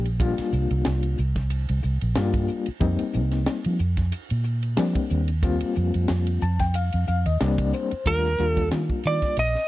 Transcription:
Already playing: fingered electric bass A#1
0.06 ride
0.20 reed electric piano G3 A#3 D4 F4, kick, hi-hat pedal, ride
0.38 muted fingered electric bass stroke, snare, ride
0.52 fingered electric bass C2, hi-hat pedal
0.71 fingered electric bass C2, ride
0.85 fingered electric bass C2, snare, hi-hat pedal, ride
1.03 ride
1.18 fingered electric bass C2, hi-hat pedal
1.36 kick, snare, ride
1.50 hi-hat pedal, ride
1.69 fingered electric bass C2, ride
1.83 fingered electric bass C2, hi-hat pedal
2.01 fingered electric bass A#1, ride
2.15 fingered electric bass G2, reed electric piano G3 A#3 D4 F4, snare, hi-hat pedal, ride
2.34 kick, ride
2.48 hi-hat pedal
2.66 muted fingered electric bass stroke, ride
2.80 fingered electric bass F2, reed electric piano G3 A#3 C4 D#4, kick, hi-hat pedal, ride
2.99 muted fingered electric bass stroke, ride
3.13 fingered electric bass C2, hi-hat pedal
3.31 snare, ride
3.46 snare, hi-hat pedal, ride
3.64 fingered electric bass F3, ride
3.79 fingered electric bass F2, hi-hat pedal
3.97 kick, snare, ride
4.12 hi-hat pedal, ride
4.30 fingered electric bass A#2, ride
4.44 hi-hat pedal
4.63 ride
4.77 fingered electric bass F3, reed electric piano G3 A#3 C4 D4, snare, hi-hat pedal, ride
4.95 kick, ride
5.10 fingered electric bass D#2, hi-hat pedal
5.28 ride
5.43 reed electric piano G3 A#3 C4 F4, kick, hi-hat pedal, ride
5.61 muted fingered electric bass stroke, ride
5.75 fingered electric bass F2, hi-hat pedal
5.94 fingered electric bass F2, ride
6.08 fingered electric bass F2, snare, hi-hat pedal, ride
6.27 ride
6.41 fingered electric bass F2, reed electric piano A5, hi-hat pedal
6.59 reed electric piano G5, kick, snare, ride
6.74 reed electric piano F5, hi-hat pedal, ride
6.92 fingered electric bass F2, ride
7.07 fingered electric bass F2, reed electric piano F5, hi-hat pedal
7.26 fingered electric bass D#2, reed electric piano D#5, ride
7.40 fingered electric bass C2, reed electric piano G3 A#3 C4 D4 D5, snare, hi-hat pedal, ride
7.58 kick, ride
7.73 reed electric piano C5, hi-hat pedal
7.91 muted fingered electric bass stroke, ride
8.06 fingered electric bass D#2, reed electric piano G3 A3 D4 F4, lead electric guitar A#4, kick, hi-hat pedal, ride
8.24 snare
8.38 fingered electric bass D#2, reed electric piano G3 A#3 D4 F4, hi-hat pedal, ride
8.50 lead electric guitar A4
8.57 kick, ride
8.71 fingered electric bass D#3, snare, hi-hat pedal, ride
8.90 kick
9.04 fingered electric bass D#3, lead electric guitar D5, hi-hat pedal, ride
9.22 kick, snare, ride
9.37 fingered electric bass A#1, lead electric guitar D#5, hi-hat pedal, ride
9.55 snare

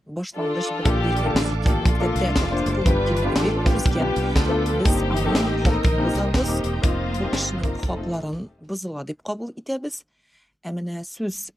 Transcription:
0.36 string section D4 F4 A4
0.85 fingered electric bass A#1, upright piano A#2 A#3 D4 F4 A4, string section D4 G4, tonewheel organ A4 F5 A5 D6, kick, closed hi-hat
1.16 closed hi-hat
1.24 upright piano A#3 D4 F4 A4
1.35 fingered electric bass A1, snare, closed hi-hat
1.65 upright piano A#3 D4 F4 G4, string section A4, kick, closed hi-hat
1.85 fingered electric bass A#1, string section A3 D4 F4, kick, closed hi-hat
2.00 upright piano A#3 D4 F4 A4
2.16 fingered electric bass C2, closed hi-hat
2.36 fingered electric bass F1, kick, snare, closed hi-hat
2.50 upright piano A#3 D4 F4 C5
2.66 fingered electric bass F#1, string section C5, closed hi-hat
2.85 fingered electric bass G1, upright piano G2 B3 D4 F4 G4, string section D4 F4 B4, tonewheel organ B4 G5, kick, closed hi-hat
3.17 closed hi-hat
3.24 upright piano B3 D4 F4 G4
3.35 fingered electric bass A1, string section A4, snare, closed hi-hat
3.65 upright piano B3 D4 F4 G4, string section G4, kick, snare, closed hi-hat
3.85 fingered electric bass B1, string section B3 D4 G4, kick, closed hi-hat
4.00 upright piano B3 D4 F4 G4
4.16 fingered electric bass C2, closed hi-hat
4.35 fingered electric bass D2, string section D4 F4 A4, kick, snare, closed hi-hat
4.49 upright piano B3 D4 F4 A4
4.66 closed hi-hat
4.84 fingered electric bass G1, upright piano G2 A#3 C4 D#4 G4, string section A#3 D#4 G4, tonewheel organ C5 G5 A#5 D#6, kick, closed hi-hat
5.17 closed hi-hat
5.24 upright piano A#3 C4 D#4 A4
5.35 fingered electric bass A1, snare, closed hi-hat
5.64 upright piano A#3 C4 D#4 A4, string section D#4 A#4, kick, snare, closed hi-hat
5.84 fingered electric bass A#1, kick, closed hi-hat
5.98 upright piano A#3 C4 D#4 G4
6.15 fingered electric bass C2, closed hi-hat
6.34 fingered electric bass D#1, string section A#3 D#4 G4, kick, snare, closed hi-hat
6.48 upright piano A#3 C4 D#4 G4
6.64 fingered electric bass E1, closed hi-hat
6.82 fingered electric bass F1, upright piano A#3 C4 D#4 F4, string section A#3 C4 F4, tonewheel organ F5 D#6, kick, closed hi-hat
7.14 closed hi-hat
7.22 upright piano A#3 C4 D#4 G4
7.32 fingered electric bass G1, snare, closed hi-hat
7.63 upright piano A#3 C4 D#4 F4, string section A#4, kick, closed hi-hat
7.83 fingered electric bass F1, string section C4 D#4 A4, tonewheel organ F5 A5, kick, closed hi-hat
7.97 upright piano A3 C4 D#4 F4
8.13 fingered electric bass A1, closed hi-hat
8.33 fingered electric bass D#1, kick, snare
8.47 upright piano A3 C4 D#4 G4
8.64 snare
8.74 snare

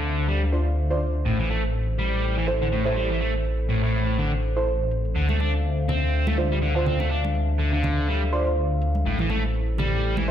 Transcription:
Already playing: detuned saw bass D2, overdriven electric guitar D3, analog synth pad D4 A4 C5 E5 F5
0.03 closed hi-hat
0.17 closed hi-hat
0.28 overdriven electric guitar G3, closed hi-hat
0.52 synth stab D4 F4 C5, closed hi-hat
0.66 closed hi-hat
0.76 closed hi-hat
0.90 synth stab D4 F4 C5
1.01 closed hi-hat
1.15 closed hi-hat
1.25 detuned saw bass A1, overdriven electric guitar A2, analog synth pad E4 A4, closed hi-hat
1.39 overdriven electric guitar E3
1.50 overdriven electric guitar A3, closed hi-hat
1.64 closed hi-hat
1.74 closed hi-hat
1.99 overdriven electric guitar G3, closed hi-hat
2.13 closed hi-hat
2.23 closed hi-hat
2.37 overdriven electric guitar E3
2.47 synth stab E4 A4 C5, closed hi-hat
2.61 overdriven electric guitar D3, closed hi-hat
2.72 overdriven electric guitar A2, closed hi-hat
2.86 overdriven electric guitar A2, synth stab E4 A4 C5
2.96 overdriven electric guitar G3, closed hi-hat
3.10 overdriven electric guitar E3, closed hi-hat
3.20 overdriven electric guitar A3, closed hi-hat
3.45 closed hi-hat
3.59 closed hi-hat
3.69 overdriven electric guitar A2, closed hi-hat
3.83 overdriven electric guitar A2
3.94 closed hi-hat
4.08 closed hi-hat
4.18 overdriven electric guitar D3, closed hi-hat
4.43 closed hi-hat
4.56 synth stab E4 A4 C5, closed hi-hat
4.67 closed hi-hat
4.91 closed hi-hat
5.05 closed hi-hat
5.16 detuned saw bass D2, overdriven electric guitar D3, analog synth pad D4 A4 E5 F5, closed hi-hat
5.29 overdriven electric guitar A3, high conga
5.40 overdriven electric guitar D4, closed hi-hat, high bongo
5.54 closed hi-hat
5.64 closed hi-hat
5.89 overdriven electric guitar C4, closed hi-hat, high bongo, low conga
6.03 closed hi-hat
6.13 closed hi-hat
6.27 overdriven electric guitar A3, high conga
6.38 synth stab D4 F4 C5, closed hi-hat
6.52 overdriven electric guitar G3, closed hi-hat
6.62 overdriven electric guitar D3, closed hi-hat
6.76 overdriven electric guitar D3, synth stab D4 F4 C5
6.86 overdriven electric guitar C4, closed hi-hat, low conga
7.00 overdriven electric guitar A3, high bongo
7.11 overdriven electric guitar D4, closed hi-hat
7.24 high conga
7.35 closed hi-hat
7.49 closed hi-hat
7.60 overdriven electric guitar D3, closed hi-hat
7.73 overdriven electric guitar D3
7.83 closed hi-hat, high bongo, low conga
7.98 closed hi-hat
8.08 overdriven electric guitar G3, closed hi-hat
8.33 synth stab D4 F4 C5, closed hi-hat
8.47 closed hi-hat
8.57 closed hi-hat
8.82 closed hi-hat
8.95 closed hi-hat, high conga
9.06 detuned saw bass A1, overdriven electric guitar A2, analog synth pad E4 C5, closed hi-hat
9.19 overdriven electric guitar E3, high conga
9.30 overdriven electric guitar A3, closed hi-hat, high bongo
9.44 closed hi-hat
9.55 closed hi-hat
9.78 overdriven electric guitar G3, closed hi-hat, high bongo, low conga
9.93 closed hi-hat
10.03 closed hi-hat
10.17 overdriven electric guitar E3, high conga

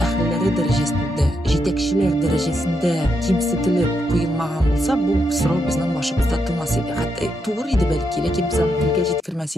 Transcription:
Already playing: viola section A#3, cello section D4, violin section D5 F5 A#5
0.18 double bass section A#1, violin section D5 F5
0.45 double bass section A#1, french horn section F3 D4, violin section D5 F5
0.69 double bass section A#1, french horn section D4, violin section D5 F5, taiko mid
0.95 double bass section A#1, violin section D5 F5, taiko low-mid
1.21 french horn section F3 D4 F4, taiko low
1.47 cello section D2, double bass section D2, french horn section D4, viola section A4, violin section D5 F5, taiko
2.00 cello section D2, double bass section D2, viola section D4
2.26 double bass section D2, cello section D2, french horn section C4, viola section A4
2.52 double bass section D2, cello section D2, viola section F4
3.04 double bass section A#1, cello section A#2, french horn section A#3, viola section A#4, taiko
3.56 double bass section A#1, cello section A#2, french horn section D4, viola section D4
3.83 double bass section A#1, cello section A#2, french horn section D4, viola section A#4
4.09 double bass section A#1, cello section A#2, viola section F4
4.35 french horn section F4
4.61 double bass section D2, cello section D3, french horn section D4, viola section A4, violin section D5 F5, taiko
5.14 double bass section D2, cello section D3, viola section D4
5.39 double bass section D2, cello section D3, french horn section C4, viola section A4
5.66 double bass section D2, cello section D3, viola section F4
6.17 double bass section A#1, cello section A#2, french horn section A#3, viola section A#4, taiko
6.69 double bass section A#1, cello section A#2, french horn section D4, viola section D4
6.96 double bass section A#1, cello section A#2, viola section A#4
7.22 double bass section A#1, cello section A#2, viola section F4
7.73 double bass section D2, cello section D3, french horn section F4, viola section A4, violin section D5 F5, taiko
8.26 double bass section D2, cello section D3, viola section D4
8.52 double bass section D2, cello section D3, viola section A4, french horn section A4
8.78 double bass section D2, cello section D3, viola section F4

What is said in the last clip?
әһелләре дәрәҗәсендә җитәкчеләр дәрәҗәсендә кимсетелеп куелмаган булса бу сорау безнең башыбызда тумас иде хәтта тугры иде бәлки ләкин без аны телгә җиткермәс